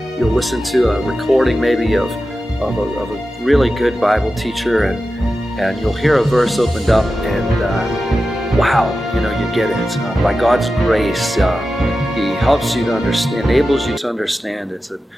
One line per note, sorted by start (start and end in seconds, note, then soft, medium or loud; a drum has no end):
0.00 0.11 D#2 medium
0.00 0.11 D#3 medium
0.00 0.21 F#4 medium
0.00 0.23 A#4 soft
0.00 0.23 D#5 soft
0.00 0.24 F#5 soft
0.22 0.93 A#1 medium
0.22 0.92 A#2 medium
0.22 1.04 D4 medium
0.22 0.62 F4 medium
0.22 0.62 D5 medium
0.22 0.61 A#5 medium
0.22 taiko medium
0.64 1.06 A#4 soft
0.64 1.05 F5 soft
0.85 taiko medium
1.04 1.75 A#1 medium
1.04 1.75 A#2 medium
1.04 1.86 D#4 medium
1.04 1.46 F4 soft
1.04 1.46 D5 medium
1.04 1.46 A#5 soft
1.46 1.88 A#4 soft
1.46 1.88 F5 soft
1.46 taiko medium
1.86 2.58 A#1 medium
1.86 2.57 A#2 medium
1.86 3.37 D4 medium
1.86 2.26 F4 medium
1.86 2.27 D5 soft
1.86 2.26 A#5 medium
1.86 taiko medium
2.29 2.71 A#4 soft
2.29 2.70 F5 soft
2.29 2.71 F5 soft
2.49 taiko medium
2.69 3.41 A#1 medium
2.69 3.41 A#2 medium
2.69 3.12 F4 soft
2.69 3.12 D5 soft
2.69 3.12 A#5 soft
3.11 3.54 A#4 soft
3.11 3.54 F5 soft
3.52 4.25 A#1 medium
3.52 4.25 A#2 medium
3.52 4.36 B3 medium
3.52 3.94 F4 soft
3.52 3.92 D5 soft
3.52 3.93 A#5 soft
3.52 taiko medium
3.52 cymbal swell soft
3.94 4.37 A#4 soft
3.94 4.37 F5 soft
4.17 taiko medium
4.36 5.08 A#1 medium
4.36 5.08 A#2 soft
4.36 6.48 A#3 medium
4.36 4.80 F4 soft
4.36 4.79 D5 soft
4.36 4.79 A#5 soft
4.79 5.21 A#4 soft
4.79 5.21 F5 soft
4.79 taiko medium
5.20 5.92 A#1 medium
5.20 5.92 A#2 medium
5.20 5.60 F4 soft
5.20 5.59 D5 soft
5.20 5.60 A#5 soft
5.20 taiko medium
5.62 6.06 A#4 soft
5.62 6.04 F5 soft
5.62 6.05 F5 soft
5.84 taiko medium
6.04 6.76 A#1 soft
6.04 6.76 A#2 medium
6.04 6.47 F4 soft
6.04 6.47 D5 soft
6.04 6.46 A#5 soft
6.04 taiko mid medium
6.25 taiko mid medium
6.46 6.89 A#4 soft
6.46 6.88 F5 soft
6.46 6.89 F5 soft
6.46 taiko high medium
6.66 taiko low medium
6.87 6.96 A#1 medium
6.87 6.96 A#2 medium
6.87 7.07 F3 medium
6.87 10.12 A#3 medium
6.87 10.12 F4 medium
6.87 7.67 F4 medium
6.87 10.12 A#4 medium
6.87 7.67 C#5 medium
6.87 7.71 F5 medium
6.87 10.12 F5 medium
6.87 taiko medium
6.87 tam-tam medium
6.87 impact medium
7.29 7.37 A#1 medium
7.29 7.38 A#2 medium
7.29 7.39 C#3 medium
7.49 7.57 A#2 medium
7.49 7.69 F3 medium
7.49 taiko medium
7.70 7.78 A#1 medium
7.70 7.78 A#2 soft
7.70 7.79 C#3 medium
7.70 8.51 G4 medium
7.70 8.12 A#4 medium
7.70 8.54 G5 loud
7.91 7.99 A#2 medium
7.91 8.00 C#3 medium
8.11 8.19 A#1 medium
8.11 8.19 A#2 medium
8.11 8.31 F3 medium
8.11 8.52 C5 medium
8.11 taiko medium
8.51 8.60 A#1 medium
8.51 8.61 A#1 medium
8.51 8.60 A#2 medium
8.51 8.72 F3 medium
8.51 10.17 F4 medium
8.51 9.32 C#5 medium
8.51 10.15 F5 loud
8.51 taiko medium
8.73 taiko mid medium
9.14 9.22 A#2 medium
9.14 9.34 F3 medium
9.14 taiko medium
9.34 9.42 A#1 medium
9.34 9.43 A#2 medium
9.34 9.44 C#3 medium
9.34 10.16 A#4 medium
9.55 9.63 A#2 soft
9.55 9.64 C#3 medium
9.74 9.83 A#1 medium
9.74 9.82 A#2 medium
9.74 9.95 F3 medium
9.95 taiko mid soft
10.15 10.23 A#1 medium
10.15 10.24 A#1 medium
10.15 10.24 A#2 medium
10.15 10.36 F3 medium
10.15 13.40 A#3 medium
10.15 10.97 D#4 medium
10.15 13.40 F4 medium
10.15 10.56 G4 medium
10.15 13.40 A#4 medium
10.15 10.99 D#5 loud
10.15 13.40 F5 medium
10.15 taiko loud
10.56 10.65 A#1 medium
10.56 10.64 A#2 medium
10.56 10.66 C#3 medium
10.56 10.98 F4 medium
10.77 10.85 A#2 medium
10.77 10.97 F3 medium
10.77 taiko medium
10.97 11.06 A#1 medium
10.97 11.06 A#1 soft
10.97 11.05 A#2 soft
10.97 11.07 C#3 medium
10.97 13.27 C#4 medium
10.97 11.39 A#4 medium
10.97 13.16 C#5 loud
11.18 11.26 A#2 medium
11.18 11.27 C#3 medium
11.38 11.46 A#1 medium
11.38 11.47 A#1 medium
11.38 11.46 A#2 medium
11.38 11.58 F3 medium
11.38 11.80 G#4 medium
11.38 taiko medium
11.79 11.88 A#1 medium
11.79 11.87 A#1 medium
11.79 11.87 A#2 medium
11.79 12.00 F3 medium
11.79 13.45 A#4 medium
11.79 taiko medium
12.00 taiko mid medium
12.40 12.48 A#2 medium
12.40 12.61 F3 medium
12.40 taiko medium
12.61 12.69 A#1 medium
12.61 12.70 A#1 medium
12.61 12.69 A#2 medium
12.61 12.70 C#3 soft
12.81 12.90 A#2 medium
12.81 12.89 C#3 medium
13.02 13.11 A#1 medium
13.02 13.11 A#2 medium
13.02 13.22 F3 medium
13.24 taiko mid medium
13.43 13.51 D2 medium
13.43 13.52 D2 medium
13.43 13.63 F3 medium
13.43 13.98 A3 medium
13.43 13.98 D4 medium
13.43 13.98 F4 medium
13.43 13.98 A4 medium
13.43 13.85 A4 medium
13.43 13.98 D5 medium
13.43 13.98 F5 medium
13.43 taiko medium
13.84 13.93 D2 medium
13.84 13.92 D2 medium
13.84 13.93 D2 soft
13.84 13.93 D3 soft
13.84 13.98 C5 medium